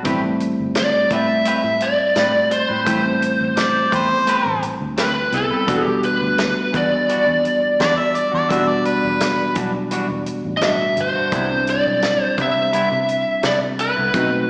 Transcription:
0.03 fingered electric bass A1, tine electric piano G3 A3 C4 E4, clean electric guitar A3 C4 G4 B4, kick, closed hi-hat
0.23 muted clean electric guitar stroke
0.40 muted clean electric guitar stroke, closed hi-hat
0.60 fingered electric bass G1
0.75 lead electric guitar D5, muted clean electric guitar stroke, snare, closed hi-hat
1.10 fingered electric bass A2, clean electric guitar A3 C4 G4 B4, lead electric guitar E5, kick, closed hi-hat
1.29 muted clean electric guitar stroke
1.45 clean electric guitar A3 C4 G4 B4, lead electric guitar E5, closed hi-hat
1.64 fingered electric bass A2, muted clean electric guitar stroke
1.80 lead electric guitar D5, muted clean electric guitar stroke, closed hi-hat
2.15 fingered electric bass A2, clean electric guitar A3 C4 G4 B4, snare, closed hi-hat
2.34 muted clean electric guitar stroke
2.51 lead electric guitar C5, muted clean electric guitar stroke, closed hi-hat
2.69 fingered electric bass A2, clean electric guitar C4 G4 B4
2.85 fingered electric bass A1, tine electric piano G3 A3 C4 E4, clean electric guitar A3 C4 G4 B4, kick, closed hi-hat
3.05 muted clean electric guitar stroke
3.21 muted clean electric guitar stroke, closed hi-hat
3.41 fingered electric bass A1
3.56 harmonica D5, muted clean electric guitar stroke, snare, closed hi-hat
3.91 fingered electric bass E2, clean electric guitar A3 C4 G4 B4, kick, closed hi-hat
3.95 harmonica C5
4.10 muted clean electric guitar stroke
4.27 clean electric guitar A3 C4 G4 B4, closed hi-hat
4.46 fingered electric bass A1, muted clean electric guitar stroke
4.62 muted clean electric guitar stroke, closed hi-hat
4.81 fingered electric bass D2
4.97 clean electric guitar A3 C4 G4 B4, lead electric guitar B4, snare, closed hi-hat
5.16 muted clean electric guitar stroke
5.32 fingered electric bass C2, tine electric piano G3 B3 C4 E4, lead electric guitar A4, muted clean electric guitar stroke, closed hi-hat
5.50 clean electric guitar C4 G4 B4
5.67 fingered electric bass E1, clean electric guitar E3 G3 D4 F#4, tine electric piano G3 B3 D4 F#4, kick, closed hi-hat
5.83 lead electric guitar G4, muted clean electric guitar stroke
6.03 lead electric guitar B4, muted clean electric guitar stroke, closed hi-hat
6.21 fingered electric bass D2
6.38 muted clean electric guitar stroke, snare, closed hi-hat
6.73 fingered electric bass E2, clean electric guitar E3 G3 D4 F#4, lead electric guitar D5, kick, closed hi-hat
6.92 muted clean electric guitar stroke
7.09 clean electric guitar E3 G3 D4 F#4, closed hi-hat
7.27 fingered electric bass E2, muted clean electric guitar stroke
7.44 muted clean electric guitar stroke, closed hi-hat
7.79 fingered electric bass E2, clean electric guitar E3 G3 D4 F#4, harmonica D5, snare, closed hi-hat
7.97 harmonica E5, muted clean electric guitar stroke
8.14 harmonica D5, muted clean electric guitar stroke, closed hi-hat
8.32 fingered electric bass E2, clean electric guitar G3 D4 F#4, harmonica D5
8.49 fingered electric bass E1, clean electric guitar E3 G3 D4 F#4, tine electric piano G3 B3 D4 F#4, harmonica E5, kick, closed hi-hat
8.68 harmonica D5, muted clean electric guitar stroke
8.85 harmonica B4, muted clean electric guitar stroke, closed hi-hat
9.05 fingered electric bass E1
9.20 muted clean electric guitar stroke, snare, closed hi-hat
9.54 fingered electric bass B1, clean electric guitar E3 G3 D4 F#4, kick, closed hi-hat
9.75 muted clean electric guitar stroke
9.91 clean electric guitar E3 G3 D4 F#4, closed hi-hat
10.10 fingered electric bass E1, muted clean electric guitar stroke
10.26 muted clean electric guitar stroke, closed hi-hat
10.45 fingered electric bass A1
10.57 tine electric piano G3, lead electric guitar D#5
10.61 tine electric piano B2 D4 F#4, clean electric guitar E3 G3 D4 F#4, snare, closed hi-hat
10.66 lead electric guitar E5
10.80 muted clean electric guitar stroke
10.97 fingered electric bass G1, lead electric guitar C5, muted clean electric guitar stroke, closed hi-hat
11.15 clean electric guitar G3 D4 F#4
11.32 fingered electric bass C2, clean electric guitar C3 G3 B3 E4, tine electric piano G3 C4 D4 E4, kick, closed hi-hat
11.51 muted clean electric guitar stroke
11.67 lead electric guitar D5, muted clean electric guitar stroke, closed hi-hat
11.86 fingered electric bass B1
12.02 muted clean electric guitar stroke, snare, closed hi-hat
12.23 lead electric guitar C5
12.38 clean electric guitar C3 G3 B3 E4, fingered electric bass C3, kick, closed hi-hat
12.42 lead electric guitar E5
12.56 muted clean electric guitar stroke
12.72 clean electric guitar C3 G3 B3 E4, closed hi-hat
12.91 fingered electric bass C3, muted clean electric guitar stroke
13.08 muted clean electric guitar stroke, closed hi-hat
13.43 clean electric guitar C3 G3 B3 E4, fingered electric bass C3, lead electric guitar D5, snare, closed hi-hat
13.62 muted clean electric guitar stroke
13.78 lead electric guitar B4, muted clean electric guitar stroke, closed hi-hat
13.96 fingered electric bass C2, clean electric guitar G3 B3 E4
14.13 fingered electric bass B1, clean electric guitar B2 A3 C4 D#4, tine electric piano A3 C4 D#4 F#4, kick, closed hi-hat
14.32 muted clean electric guitar stroke

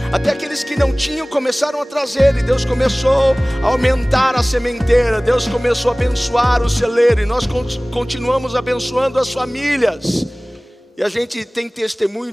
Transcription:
Already playing: upright bass A#1, saxophone section A#3 F#4 C#5, vibraphone C#4 D#4 F#4 A#4, muted trumpet G#5
0.12 closed hi-hat
0.24 snare, closed hi-hat
0.44 closed hi-hat
0.57 muted trumpet A#5, closed hi-hat
0.75 vibraphone C#4 F4 F#4 A#4, kick, closed hi-hat
2.19 upright bass A#1, saxophone section G#3 F4 C5, vibraphone C#4 F4 G#4 C5, muted trumpet F4, kick, closed hi-hat
2.40 closed hi-hat
2.52 muted trumpet G#4, closed hi-hat
2.73 closed hi-hat
2.85 snare, closed hi-hat
3.18 muted trumpet A#4, closed hi-hat
3.37 vibraphone C#4 F4 G#4 C5, kick, closed hi-hat
3.50 closed hi-hat
3.70 closed hi-hat
3.83 kick, closed hi-hat
4.03 upright bass G#1, closed hi-hat
4.16 muted trumpet G#4, snare, closed hi-hat
4.35 kick, closed hi-hat
4.48 closed hi-hat
4.68 closed hi-hat
4.77 upright bass A#1, saxophone section A#3 F#4 C#5, vibraphone C#4 F#4 A#4 F5, muted trumpet F#4, kick, closed hi-hat
5.01 closed hi-hat
5.13 muted trumpet G#4, closed hi-hat
5.34 closed hi-hat
5.46 snare, closed hi-hat
5.79 muted trumpet A#4, closed hi-hat
5.96 vibraphone C#4 F4 F#4 A#4, kick, closed hi-hat
6.11 closed hi-hat
6.31 closed hi-hat
6.44 kick, closed hi-hat
6.64 upright bass G#1, closed hi-hat
6.77 muted trumpet G#4, snare, closed hi-hat
6.96 closed hi-hat
7.09 kick, closed hi-hat
7.29 closed hi-hat
7.41 upright bass A#1, saxophone section G#3 F4 C5, vibraphone C#4 F4 G#4 C5, muted trumpet A#4, snare, floor tom

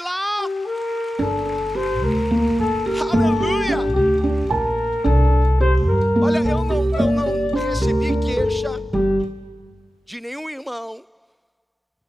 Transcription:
0.39 flugelhorn G4
0.66 flugelhorn A#4
1.19 upright bass G1, felt piano D4, flugelhorn A4
1.75 felt piano G4, flugelhorn C5
2.03 upright bass D2, flugelhorn A#4
2.31 felt piano A#3
2.59 upright bass G1, flugelhorn A4
2.86 felt piano G4, flugelhorn A#4
3.13 upright bass G1, felt piano A#3, flugelhorn A4
3.40 felt piano G4
3.68 felt piano D4, flugelhorn G4
3.95 upright bass D2, flugelhorn G4, felt piano G4
4.22 felt piano D4, flugelhorn G4
4.50 upright bass A#1, flugelhorn A#4, felt piano A5
5.04 upright bass C2, felt piano D4, flugelhorn A4
5.61 felt piano G4, flugelhorn C5
5.88 upright bass G2, flugelhorn A#4
6.16 felt piano A#3
6.44 upright bass C2, flugelhorn A4
6.70 felt piano G4
6.93 flugelhorn E5
6.99 upright bass G1, felt piano A#3, flugelhorn D5
7.26 felt piano G4
7.53 felt piano D4, flugelhorn C5
7.81 upright bass D2, felt piano G4, flugelhorn A#4
8.09 felt piano D4
8.37 upright bass G1, felt piano A4
8.93 upright bass G1, felt piano G3, flugelhorn G4

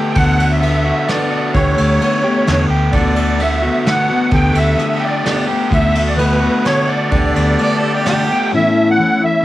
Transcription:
Already playing: steel-string acoustic guitar D3 A3 B3 G4, overdriven electric guitar D3 A3 G4
0.11 accordion G5
0.15 fingered electric bass D2, steel-string acoustic guitar D3 A3 B3 F#4, accordion F#5, kick, ride
0.39 overdriven electric guitar A3, ride
0.51 accordion E5
0.59 steel-string acoustic guitar D3 A3 B3, accordion E5, ride
0.64 steel-string acoustic guitar F#4
0.85 overdriven electric guitar F#4
1.07 steel-string acoustic guitar D3 A3 B3 F#4, accordion D5, snare, ride
1.31 overdriven electric guitar F#4
1.54 fingered electric bass D2, steel-string acoustic guitar D3 A3 B3 G4, accordion C#5, kick, ride
1.78 fingered electric bass D2, overdriven electric guitar A3, ride
2.00 steel-string acoustic guitar D3 A3 B3 G4, ride
2.24 steel-string acoustic guitar A3 B3 G4
2.47 fingered electric bass E2, steel-string acoustic guitar D3 A3 B3 G4, snare, ride
2.69 fingered electric bass D2, overdriven electric guitar G4
2.92 fingered electric bass D2, steel-string acoustic guitar D3 A3 B3 F#4, accordion D5, kick, ride
3.16 overdriven electric guitar A3, ride
3.39 steel-string acoustic guitar D3 A3 B3 F#4, accordion E5, ride
3.62 steel-string acoustic guitar A3 B3 F#4
3.85 steel-string acoustic guitar D3 A3 B3 F#4, accordion F#5, snare, ride
4.09 steel-string acoustic guitar A3 B3 F#4
4.31 fingered electric bass D2, steel-string acoustic guitar D3 A3 B3 G4, accordion G5, kick, ride
4.53 fingered electric bass D2, overdriven electric guitar A3, ride
4.57 accordion E5
4.77 steel-string acoustic guitar D3 A3 B3 G4, ride
5.00 overdriven electric guitar G4
5.04 accordion D5
5.23 steel-string acoustic guitar D3 A3 B3 G4, snare, ride
5.46 steel-string acoustic guitar A3 B3 G4
5.70 fingered electric bass D2, steel-string acoustic guitar D3 A3 B3 F#4, accordion E5, kick, ride
5.95 overdriven electric guitar A3, ride
6.07 accordion D5
6.16 steel-string acoustic guitar D3 A3 B3 F#4, accordion B4, ride
6.41 steel-string acoustic guitar A3 B3 F#4
6.65 steel-string acoustic guitar D3 A3 B3 F#4, accordion C#5, snare, ride
6.87 overdriven electric guitar F#4, accordion D5
7.11 fingered electric bass D2, steel-string acoustic guitar D3 A3 B3 G4, kick, ride
7.36 fingered electric bass D2, overdriven electric guitar A3, ride
7.59 steel-string acoustic guitar D3 A3 B3 G4, harmonica D5, ride
7.79 harmonica A4
7.83 overdriven electric guitar G4
7.94 harmonica G4
8.05 steel-string acoustic guitar D3 A3 B3 G4, harmonica G4, snare, ride
8.29 steel-string acoustic guitar A3 B3 G4, accordion G5
8.51 steel-string acoustic guitar A2 E3 A3 C#4 E4, tonewheel organ C#4 E4 A4
8.55 accordion E5
8.90 accordion F#5
8.98 steel-string acoustic guitar E3 A3 C#4 E4
9.20 steel-string acoustic guitar A3 C#4 E4
9.24 accordion E5

